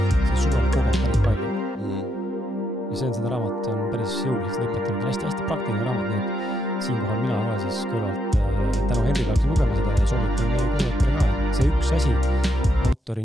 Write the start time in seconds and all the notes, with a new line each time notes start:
Already playing: G3 C4 F4 A#4
0.11 C2, kick, closed hi-hat
0.52 closed hi-hat
0.73 cross-stick, closed hi-hat
0.93 snare, closed hi-hat
1.14 G2, kick, closed hi-hat
1.24 cross-stick
1.76 G3 D4 F4 A#4
5.04 C4
8.33 G1 G3 D4 F4 A#4, kick, closed hi-hat
8.73 closed hi-hat
8.94 closed hi-hat
9.15 snare, closed hi-hat
9.36 G1, kick, closed hi-hat
9.56 G1, kick, closed hi-hat
9.97 G1, kick, closed hi-hat
10.38 closed hi-hat
10.59 closed hi-hat
10.79 snare, closed hi-hat
11.00 G1, kick, closed hi-hat
11.20 G1, kick, closed hi-hat
11.61 C2 C4 F4, kick, closed hi-hat
12.02 closed hi-hat
12.23 closed hi-hat
12.44 snare, closed hi-hat
12.64 C2, kick, closed hi-hat
12.85 C2, kick, closed hi-hat